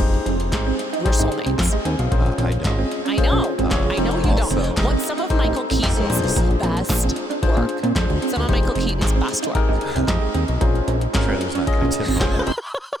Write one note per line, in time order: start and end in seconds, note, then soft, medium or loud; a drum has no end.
0.00 0.19 F1 loud
0.00 0.34 D#4 medium
0.00 0.34 G4 medium
0.00 0.34 G#4 medium
0.00 0.34 C5 medium
0.14 closed hi-hat soft
0.26 0.54 F1 loud
0.26 0.35 C4 medium
0.26 closed hi-hat medium
0.40 muted clean electric guitar stroke soft
0.40 closed hi-hat medium
0.52 0.72 G#1 medium
0.52 0.87 D#4 medium
0.52 0.87 G4 medium
0.52 0.87 G#4 medium
0.52 0.87 C5 medium
0.52 kick loud
0.52 snare loud
0.52 clap medium
0.52 closed hi-hat medium
0.67 0.74 C4 medium
0.79 muted clean electric guitar stroke soft
0.79 closed hi-hat medium
0.93 1.01 D#4 medium
0.93 closed hi-hat medium
1.05 1.40 D#4 medium
1.05 1.40 G4 medium
1.05 1.40 G#4 medium
1.05 1.40 C5 medium
1.05 kick loud
1.05 closed hi-hat medium
1.20 1.29 G#1 medium
1.20 1.28 D#4 medium
1.32 muted clean electric guitar stroke soft
1.32 closed hi-hat medium
1.46 1.55 C2 medium
1.46 1.54 C4 medium
1.46 closed hi-hat medium
1.58 1.69 F2 loud
1.58 muted clean electric guitar stroke soft
1.58 kick loud
1.58 snare loud
1.58 clap medium
1.58 closed hi-hat medium
1.73 1.81 G#3 medium
1.73 1.85 G4 medium
1.73 1.84 D#5 medium
1.85 1.96 D#2 medium
1.85 1.94 C4 medium
1.85 1.99 C5 medium
1.85 1.98 G#5 medium
1.85 closed hi-hat medium
1.99 2.08 B1 loud
1.99 2.11 G#4 medium
1.99 2.24 F5 medium
1.99 closed hi-hat medium
2.11 2.31 A#1 loud
2.11 2.21 A#3 medium
2.11 2.46 C#4 medium
2.11 2.46 F4 medium
2.11 2.46 G#4 medium
2.11 2.47 C5 medium
2.11 kick loud
2.11 closed hi-hat medium
2.26 closed hi-hat soft
2.38 2.58 A#1 loud
2.38 2.47 C4 medium
2.38 closed hi-hat medium
2.52 muted clean electric guitar stroke soft
2.52 closed hi-hat medium
2.64 2.84 G#1 medium
2.64 2.99 C#4 medium
2.64 3.00 F4 medium
2.64 3.00 G#4 medium
2.64 3.00 D#5 medium
2.64 kick loud
2.64 snare loud
2.64 clap medium
2.64 closed hi-hat medium
2.79 2.87 C4 medium
2.91 muted clean electric guitar stroke soft
2.91 closed hi-hat medium
3.05 3.13 C#4 medium
3.05 closed hi-hat medium
3.18 3.52 C#4 medium
3.18 3.53 F4 medium
3.18 3.53 G#4 medium
3.18 3.53 C5 medium
3.18 kick loud
3.18 closed hi-hat medium
3.32 3.41 A#1 medium
3.32 3.40 C#4 medium
3.44 muted clean electric guitar stroke soft
3.44 closed hi-hat medium
3.58 3.68 G#1 medium
3.58 3.66 C4 medium
3.58 closed hi-hat medium
3.71 3.90 F1 loud
3.71 3.97 C#4 medium
3.71 3.97 F4 medium
3.71 3.98 G#4 medium
3.71 3.98 C#5 loud
3.71 muted clean electric guitar stroke soft
3.71 kick loud
3.71 snare loud
3.71 clap medium
3.71 closed hi-hat medium
3.85 3.93 G#3 medium
3.97 4.37 F1 medium
3.97 4.06 C4 medium
3.97 4.62 D#4 medium
3.97 4.62 G4 medium
3.97 4.62 A4 medium
3.97 4.62 C5 medium
3.97 closed hi-hat medium
4.11 closed hi-hat medium
4.24 4.33 A3 medium
4.24 kick loud
4.24 closed hi-hat medium
4.38 closed hi-hat soft
4.51 4.70 F1 medium
4.51 4.60 C4 medium
4.51 closed hi-hat medium
4.64 muted clean electric guitar stroke soft
4.64 closed hi-hat medium
4.77 4.97 F1 medium
4.77 5.12 D#4 medium
4.77 5.12 G4 medium
4.77 5.12 A4 medium
4.77 5.12 D#5 medium
4.77 kick loud
4.77 snare loud
4.77 clap medium
4.77 closed hi-hat medium
4.91 4.99 C4 medium
5.04 muted clean electric guitar stroke soft
5.04 closed hi-hat medium
5.18 5.26 D#4 medium
5.18 closed hi-hat medium
5.30 5.65 D#4 medium
5.30 5.65 G4 medium
5.30 5.65 A4 medium
5.30 5.65 C5 medium
5.30 kick loud
5.30 closed hi-hat medium
5.44 5.54 A1 medium
5.44 5.52 D#4 medium
5.56 muted clean electric guitar stroke soft
5.56 closed hi-hat medium
5.71 5.80 A1 medium
5.71 5.79 C4 medium
5.71 closed hi-hat medium
5.83 5.94 F2 loud
5.83 6.10 D#4 medium
5.83 6.10 G4 medium
5.83 6.10 A4 medium
5.83 6.09 C5 medium
5.83 muted clean electric guitar stroke soft
5.83 kick loud
5.83 snare loud
5.83 clap medium
5.83 closed hi-hat medium
5.97 6.05 G#3 medium
6.09 6.20 A#1 loud
6.09 6.19 A#3 medium
6.09 6.74 D4 medium
6.09 6.74 F4 medium
6.09 6.74 G#4 medium
6.09 6.74 C5 medium
6.09 closed hi-hat medium
6.24 6.33 B1 medium
6.24 closed hi-hat medium
6.36 6.56 A#1 loud
6.36 6.45 A#3 medium
6.36 kick loud
6.36 closed hi-hat medium
6.51 closed hi-hat soft
6.63 6.83 A#1 loud
6.63 6.72 C4 medium
6.63 closed hi-hat medium
6.77 muted clean electric guitar stroke soft
6.77 closed hi-hat medium
6.89 7.09 A#1 medium
6.89 7.24 D4 medium
6.89 7.24 F4 medium
6.89 7.24 G#4 medium
6.89 7.24 C5 medium
6.89 kick loud
6.89 snare loud
6.89 clap medium
6.89 closed hi-hat medium
7.04 7.12 C4 medium
7.04 closed hi-hat soft
7.16 muted clean electric guitar stroke soft
7.16 closed hi-hat medium
7.30 7.38 D4 medium
7.30 closed hi-hat medium
7.42 7.77 D4 medium
7.42 7.77 F4 medium
7.42 7.77 G#4 medium
7.42 7.78 C5 medium
7.42 kick loud
7.42 closed hi-hat loud
7.57 7.66 A#2 medium
7.57 7.65 D4 medium
7.57 closed hi-hat soft
7.69 muted clean electric guitar stroke soft
7.69 closed hi-hat medium
7.83 7.93 A#2 loud
7.83 7.91 C4 medium
7.83 closed hi-hat medium
7.95 8.06 F2 loud
7.95 8.30 D4 medium
7.95 8.30 F4 medium
7.95 8.31 G#4 medium
7.95 8.31 C5 medium
7.95 muted clean electric guitar stroke soft
7.95 kick loud
7.95 snare loud
7.95 clap medium
7.95 closed hi-hat medium
8.10 8.19 D2 medium
8.10 8.18 G#3 medium
8.10 closed hi-hat soft
8.22 8.31 C4 medium
8.22 closed hi-hat medium
8.36 8.46 D2 medium
8.36 closed hi-hat soft
8.48 8.68 F1 loud
8.48 8.58 A#3 medium
8.48 8.83 D#4 medium
8.48 8.83 G4 medium
8.48 8.84 G#4 medium
8.48 8.84 C5 medium
8.48 kick loud
8.48 closed hi-hat medium
8.63 closed hi-hat soft
8.75 9.03 F1 loud
8.75 8.84 C4 medium
8.75 closed hi-hat medium
8.89 muted clean electric guitar stroke soft
8.89 closed hi-hat medium
9.01 9.21 G#1 medium
9.01 9.36 D#4 medium
9.01 9.37 G4 medium
9.01 9.37 G#4 medium
9.01 9.37 C5 medium
9.01 kick loud
9.01 snare loud
9.01 clap medium
9.01 closed hi-hat medium
9.16 9.24 C4 medium
9.28 muted clean electric guitar stroke soft
9.28 closed hi-hat medium
9.43 9.51 D#4 medium
9.43 closed hi-hat medium
9.55 9.90 D#4 medium
9.55 9.90 G4 medium
9.55 9.90 G#4 medium
9.55 9.90 A#4 loud
9.55 kick loud
9.55 closed hi-hat loud
9.69 9.79 G#1 medium
9.69 9.77 D#4 medium
9.81 muted clean electric guitar stroke soft
9.81 closed hi-hat medium
9.96 10.05 C2 medium
9.96 10.04 C4 medium
9.96 closed hi-hat medium
10.08 10.18 F2 loud
10.08 10.43 D#4 medium
10.08 10.43 G4 medium
10.08 10.43 G#4 medium
10.08 10.43 D#5 medium
10.08 muted clean electric guitar stroke soft
10.08 kick loud
10.08 snare loud
10.08 clap medium
10.08 closed hi-hat medium
10.22 10.30 G#3 medium
10.34 10.45 D#2 medium
10.34 10.44 C4 medium
10.34 closed hi-hat medium
10.48 10.58 B1 medium
10.48 closed hi-hat soft
10.61 10.81 A#1 loud
10.61 10.70 A#3 medium
10.61 10.96 C#4 medium
10.61 10.96 F4 medium
10.61 10.96 G#4 medium
10.61 10.96 C5 medium
10.61 kick loud
10.61 closed hi-hat medium
10.75 closed hi-hat soft
10.88 11.07 A#1 loud
10.88 10.97 C4 medium
10.88 closed hi-hat medium
11.01 muted clean electric guitar stroke soft
11.01 closed hi-hat medium
11.14 11.34 G#1 medium
11.14 11.49 C#4 medium
11.14 11.49 F4 medium
11.14 11.49 G#4 medium
11.14 11.49 A#4 medium
11.14 kick loud
11.14 snare loud
11.14 clap medium
11.14 closed hi-hat medium
11.28 11.36 C4 medium
11.41 muted clean electric guitar stroke soft
11.41 closed hi-hat medium
11.55 11.63 C#4 medium
11.55 closed hi-hat medium
11.67 12.02 C#4 medium
11.67 12.02 F4 medium
11.67 12.02 G#4 medium
11.67 12.02 D#5 medium
11.67 kick loud
11.67 closed hi-hat loud
11.81 11.91 A#1 medium
11.81 11.89 C#4 medium
11.93 muted clean electric guitar stroke soft
11.93 closed hi-hat medium
12.08 12.17 G#1 medium
12.08 12.16 C4 medium
12.08 closed hi-hat medium
12.20 12.40 F1 medium
12.20 12.47 C#4 medium
12.20 12.47 F4 medium
12.20 12.47 G#4 medium
12.20 12.46 C5 medium
12.20 muted clean electric guitar stroke soft
12.20 kick loud
12.20 snare loud
12.20 clap medium
12.20 closed hi-hat medium
12.34 12.43 G#3 medium
12.47 12.52 F1 loud
12.47 12.52 C4 medium
12.47 12.52 D#4 medium
12.47 12.52 G4 medium
12.47 12.52 A4 medium
12.47 12.52 C5 medium
12.47 closed hi-hat medium